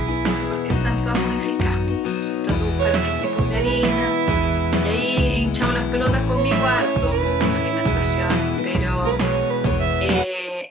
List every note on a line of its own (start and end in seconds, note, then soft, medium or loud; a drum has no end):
0.00 0.48 B1 medium
0.00 0.67 E4 medium
0.08 0.25 E3 soft
0.08 0.25 B3 medium
0.08 0.26 E4 medium
0.08 0.25 G#4 medium
0.08 closed hi-hat medium
0.25 0.70 E2 medium
0.25 0.69 B2 medium
0.25 0.70 E3 medium
0.25 0.71 B3 medium
0.25 0.71 E4 medium
0.25 0.71 G#4 medium
0.25 snare loud
0.25 closed hi-hat medium
0.53 closed hi-hat medium
0.70 1.37 B1 medium
0.70 1.13 B2 medium
0.70 1.14 F#3 medium
0.70 1.14 B3 medium
0.70 1.15 D#4 medium
0.70 1.15 F#4 medium
0.70 kick loud
0.70 closed hi-hat medium
0.98 closed hi-hat medium
1.14 1.42 B2 medium
1.14 1.43 F#3 medium
1.14 1.43 B3 medium
1.14 1.43 D#4 medium
1.14 1.41 F#4 medium
1.14 snare loud
1.14 closed hi-hat medium
1.42 1.59 B3 soft
1.42 1.60 D#4 soft
1.42 1.59 F#4 medium
1.42 closed hi-hat soft
1.59 1.93 F#2 medium
1.59 1.87 F#3 medium
1.59 1.88 B3 medium
1.59 1.88 D#4 medium
1.59 1.86 F#4 medium
1.59 kick loud
1.59 closed hi-hat medium
1.87 2.04 B3 soft
1.87 2.04 D#4 medium
1.87 2.04 F#4 soft
1.87 closed hi-hat medium
2.04 2.48 B2 medium
2.04 2.49 F#3 medium
2.04 2.49 B3 medium
2.04 2.50 D#4 medium
2.04 2.50 F#4 medium
2.48 2.92 E2 medium
2.48 3.16 E2 medium
2.48 2.92 B2 medium
2.48 2.94 E3 medium
2.48 2.94 G#3 medium
2.48 2.94 B3 medium
2.48 2.95 E4 medium
2.48 kick loud
2.48 closed hi-hat medium
2.48 crash medium
2.79 2.95 C#5 loud
2.93 3.21 E2 medium
2.93 3.22 B2 medium
2.93 3.22 E3 medium
2.93 3.22 G#3 medium
2.93 3.21 B3 medium
2.93 3.19 E4 medium
2.93 3.25 E5 medium
2.93 snare loud
2.93 closed hi-hat medium
3.21 3.36 E3 soft
3.21 3.37 G#3 soft
3.21 3.39 B3 soft
3.21 3.38 E4 medium
3.21 3.53 C#5 medium
3.21 closed hi-hat medium
3.38 4.06 B1 medium
3.38 3.66 E3 medium
3.38 3.67 G#3 medium
3.38 3.66 B3 medium
3.38 3.65 E4 medium
3.38 kick medium
3.38 closed hi-hat medium
3.53 3.85 B4 medium
3.66 3.82 E3 soft
3.66 3.83 G#3 soft
3.66 3.83 B3 soft
3.66 3.83 E4 medium
3.82 4.26 E2 medium
3.82 4.27 B2 medium
3.82 4.28 E3 medium
3.82 4.28 G#3 medium
3.82 4.28 B3 medium
3.82 5.13 E4 loud
3.82 4.29 E4 medium
3.82 snare loud
3.82 closed hi-hat medium
4.28 4.71 E2 medium
4.28 4.95 E2 loud
4.28 4.71 B2 medium
4.28 4.72 E3 medium
4.28 4.72 G#3 medium
4.28 4.72 B3 medium
4.28 4.74 E4 medium
4.28 kick loud
4.28 closed hi-hat medium
4.72 5.00 E2 medium
4.72 5.00 B2 loud
4.72 5.01 E3 medium
4.72 5.00 G#3 loud
4.72 4.99 B3 medium
4.72 4.98 E4 medium
4.72 snare loud
4.72 closed hi-hat medium
4.99 5.15 E3 soft
4.99 5.16 G#3 soft
4.99 5.17 B3 medium
4.99 5.17 E4 medium
4.99 closed hi-hat medium
5.16 5.55 C#2 medium
5.16 5.45 E3 medium
5.16 5.45 G#3 medium
5.16 5.44 B3 medium
5.16 5.43 E4 medium
5.16 kick loud
5.16 closed hi-hat medium
5.44 5.61 E3 soft
5.44 5.61 G#3 medium
5.44 5.62 B3 medium
5.44 5.62 E4 medium
5.61 6.00 B1 medium
5.61 6.06 E2 medium
5.61 6.06 B2 medium
5.61 6.06 E3 medium
5.61 6.07 G#3 medium
5.61 6.07 B3 medium
5.61 6.08 E4 loud
5.61 snare loud
5.61 closed hi-hat medium
6.06 6.74 A1 medium
6.06 6.49 A2 medium
6.06 6.51 E3 medium
6.06 6.51 A3 medium
6.06 6.51 C#4 medium
6.06 6.53 E4 medium
6.06 kick loud
6.06 closed hi-hat medium
6.37 6.53 C#5 medium
6.51 6.79 A2 medium
6.51 6.79 E3 medium
6.51 6.80 A3 medium
6.51 6.79 C#4 medium
6.51 6.77 E4 medium
6.51 6.83 E5 medium
6.51 snare loud
6.51 closed hi-hat medium
6.78 6.95 A3 soft
6.78 6.96 C#4 medium
6.78 6.96 E4 medium
6.78 7.10 C#5 medium
6.78 closed hi-hat medium
6.95 7.63 E1 medium
6.95 7.23 E3 medium
6.95 7.24 A3 medium
6.95 7.24 C#4 medium
6.95 7.22 E4 medium
6.95 kick loud
6.95 closed hi-hat medium
7.11 7.42 B4 medium
7.23 7.40 A3 soft
7.23 7.41 C#4 soft
7.23 7.40 E4 medium
7.40 7.85 A2 medium
7.40 7.86 E3 medium
7.40 7.86 A3 medium
7.40 7.86 C#4 medium
7.40 8.71 E4 medium
7.40 7.87 E4 medium
7.40 snare loud
7.40 closed hi-hat medium
7.85 8.52 E1 medium
7.85 8.28 E2 medium
7.85 8.29 B2 medium
7.85 8.30 E3 medium
7.85 8.30 G#3 medium
7.85 8.30 B3 medium
7.85 8.31 E4 medium
7.85 kick medium
7.85 closed hi-hat medium
8.29 8.58 E2 medium
8.29 8.58 B2 medium
8.29 8.58 E3 medium
8.29 8.58 G#3 medium
8.29 8.57 B3 medium
8.29 8.56 E4 loud
8.29 snare loud
8.29 closed hi-hat medium
8.57 8.73 E3 soft
8.57 8.74 G#3 soft
8.57 8.75 B3 medium
8.57 8.75 E4 medium
8.57 closed hi-hat medium
8.74 9.42 B1 medium
8.74 9.03 E3 medium
8.74 9.03 G#3 medium
8.74 9.02 B3 medium
8.74 9.01 E4 medium
8.74 kick loud
8.74 closed hi-hat medium
9.02 9.19 E3 soft
9.02 9.20 G#3 soft
9.02 9.20 B3 soft
9.02 9.20 E4 soft
9.02 9.19 B4 medium
9.19 9.63 E2 medium
9.19 9.63 B2 medium
9.19 9.64 E3 medium
9.19 9.64 G#3 medium
9.19 9.65 B3 medium
9.19 9.66 E4 medium
9.19 9.51 C#5 medium
9.19 snare loud
9.19 closed hi-hat medium
9.50 9.66 B4 medium
9.64 10.25 E1 medium
9.64 10.07 E2 medium
9.64 10.08 B2 medium
9.64 10.09 E3 medium
9.64 10.09 G#3 medium
9.64 10.09 B3 medium
9.64 10.10 E4 medium
9.64 9.79 C#5 medium
9.64 kick loud
9.64 closed hi-hat medium
9.80 10.09 E5 medium
10.09 10.25 E2 medium
10.09 10.25 B2 medium
10.09 10.25 E3 medium
10.09 10.25 G#3 medium
10.09 10.25 B3 medium
10.09 10.25 E4 medium
10.09 10.25 F#5 medium
10.09 snare loud
10.09 closed hi-hat medium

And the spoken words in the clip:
porque están todas modificadas. Entonces trato de buscar otros tipos de harina, y ahí he hinchado las pelotas conmigo harto con la alimentación, pero eh,